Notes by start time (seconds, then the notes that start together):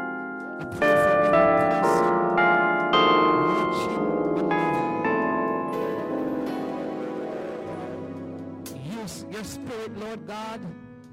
Already playing: F3 C4 F5
0.82 D3 D5
1.33 E5
1.83 F4 A#4
2.38 F5
2.93 D#3 F#4 A4 C6
3.96 E3 D4 G#4
4.51 G#5
5.04 A3 A5
6.11 C4